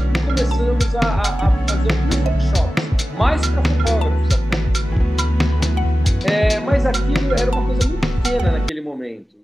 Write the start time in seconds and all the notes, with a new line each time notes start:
Already playing: B1 D3 A3 B3 C#4 A4 C#5
0.15 snare
0.30 claves
0.35 B1 D3 A3 C#4, closed hi-hat, cabasa
0.51 A5
0.81 F#1, kick, closed hi-hat, cabasa, claves
1.02 snare
1.17 kick
1.24 F#5, closed hi-hat, cabasa, claves
1.39 F#1 D3 F#5
1.46 B1 A3 B4, kick
1.50 C#4
1.68 closed hi-hat, cabasa, claves
1.90 snare
2.09 B1 D3 A3, snare, closed hi-hat, cabasa
2.13 C#4
2.26 E5
2.34 B1
2.55 E2, kick, closed hi-hat, cabasa
2.77 snare
2.92 kick
2.99 closed hi-hat, cabasa
3.17 E3
3.21 D2 F#3 A3 F#4, kick
3.25 B3
3.43 closed hi-hat, cabasa, claves
3.65 snare
3.80 claves
3.84 D2 E3 F#3, closed hi-hat, cabasa
3.88 B3
4.01 A5
4.31 A1, kick, closed hi-hat, cabasa, claves
4.52 snare
4.67 kick
4.75 closed hi-hat, cabasa, claves
4.89 A1 E3
4.96 D2 F#3, kick
5.00 B3
5.18 B5, closed hi-hat, cabasa, claves
5.40 snare
5.60 D2 E3 F#3, snare, closed hi-hat, cabasa
5.64 B3
5.77 F#5
5.84 D2
6.04 F#2 E3 F#3 B3, kick, closed hi-hat, cabasa
6.21 closed hi-hat
6.28 snare
6.40 E3 F#3 B3, kick
6.50 closed hi-hat, cabasa
6.67 A3 B3
6.72 G1 G3 B3 F#4 A4, kick
6.94 closed hi-hat, cabasa, claves
7.16 snare
7.30 claves
7.35 G1 A3 B3 F#4, closed hi-hat, cabasa
7.53 A5
7.81 D1, kick, closed hi-hat, cabasa, claves
8.03 snare
8.18 kick
8.25 F#5, closed hi-hat, cabasa, claves
8.40 D2 A3 F#5
8.46 G1 B3, kick
8.51 F#4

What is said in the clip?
E começamos a, a fazer alguns workshops, mais para fotógrafos até. É, mas aquilo era uma coisa muito pequena naquele momento.